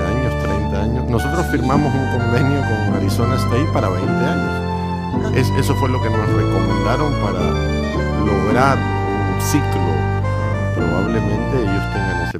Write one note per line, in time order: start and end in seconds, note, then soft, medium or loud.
0.00 1.63 D2 medium
0.00 1.64 D2 medium
0.00 1.63 D3 medium
0.00 1.63 F#3 medium
0.00 1.64 A3 medium
0.00 1.64 F#4 medium
0.00 0.57 D5 medium
0.00 1.42 A5 medium
1.19 1.46 F#5 medium
1.48 1.54 F#5 medium
1.63 2.15 G5 medium
1.72 2.83 G1 medium
1.72 2.84 G1 medium
1.72 2.83 G2 medium
1.72 2.82 D3 medium
1.72 2.83 G3 medium
1.72 2.83 A#3 medium
1.72 2.84 A#3 medium
1.72 2.84 D4 medium
1.72 2.84 G4 medium
1.76 2.84 G4 medium
1.76 2.86 A#5 medium
2.19 2.63 F5 medium
2.62 2.88 G5 medium
2.87 3.97 G1 medium
2.87 3.97 G2 medium
2.87 3.96 C3 medium
2.87 3.96 G3 soft
2.87 3.97 A#3 medium
2.87 3.97 C4 medium
2.87 3.97 E4 medium
2.87 3.98 E4 medium
2.87 4.03 C6 medium
2.93 3.05 E5 medium
3.08 3.13 F5 medium
3.22 3.46 E5 medium
3.50 3.63 D5 medium
3.64 3.70 C5 medium
3.79 4.03 E5 medium
4.00 5.09 F2 medium
4.00 5.08 C3 medium
4.00 5.09 F3 medium
4.00 5.09 A3 medium
4.00 5.10 C4 medium
4.00 5.10 F4 medium
4.00 5.15 A5 medium
4.05 5.10 F4 medium
4.05 4.57 F5 medium
5.13 6.21 G1 medium
5.13 6.22 G1 medium
5.13 6.21 G2 medium
5.13 6.20 D3 medium
5.13 6.21 G3 soft
5.13 6.22 G3 medium
5.13 6.21 B3 soft
5.13 6.22 B3 medium
5.13 6.22 F4 medium
5.13 6.26 B5 loud
6.01 6.15 D5 medium
6.13 6.65 A4 medium
6.25 7.33 A1 medium
6.25 7.34 A1 medium
6.25 7.33 A2 medium
6.25 7.32 C#3 medium
6.25 7.33 E3 medium
6.25 7.33 A3 medium
6.25 7.33 C#4 medium
6.25 7.33 E4 medium
6.25 7.34 E4 medium
6.25 7.34 C#6 loud
6.69 7.08 B4 medium
7.12 7.24 C#5 medium
7.26 7.32 B4 medium
7.37 7.92 D2 medium
7.37 7.92 D3 medium
7.37 7.92 G3 soft
7.37 7.92 A3 medium
7.37 7.92 D4 medium
7.37 7.92 G4 medium
7.37 7.52 A4 medium
7.37 7.94 D6 loud
7.41 7.93 G4 medium
7.55 7.67 C5 medium
7.68 7.80 D5 loud
7.82 7.94 D#5 medium
7.93 8.48 D2 medium
7.93 8.48 D3 medium
7.93 8.48 F#3 medium
7.93 8.48 A3 medium
7.93 8.48 D4 medium
7.93 8.49 F#4 medium
7.93 8.50 C6 medium
7.99 8.11 C5 medium
8.12 8.23 D5 medium
8.25 10.19 G4 medium
8.49 10.68 G1 medium
8.49 10.68 G2 medium
8.49 10.67 D3 medium
8.49 10.67 G3 medium
8.49 10.68 A#3 medium
8.49 10.68 D4 medium
8.49 10.68 G4 medium
8.49 10.69 G4 medium
8.49 9.04 A#5 medium
9.05 10.46 A#5 medium
10.24 10.52 C5 medium
10.53 10.79 D5 medium
10.76 12.31 A#1 medium
10.76 12.31 A#2 medium
10.76 12.31 D3 medium
10.76 12.31 F3 soft
10.76 12.31 A#3 soft
10.76 12.31 A#3 medium
10.76 12.31 D4 medium
10.76 12.31 F4 medium
10.76 11.06 F5 medium
10.76 12.31 A5 medium
10.80 12.31 F4 medium
11.07 11.37 D#5 medium
11.37 11.63 D5 medium
11.67 11.95 F5 medium
11.95 12.31 G5 medium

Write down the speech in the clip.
años, 30 años. Nosotros firmamos un convenio con Arizona State para 20 años. Es- eso fue lo que nos recomendaron para lograr un ciclo. Ah. Probablemente ellos tengan ese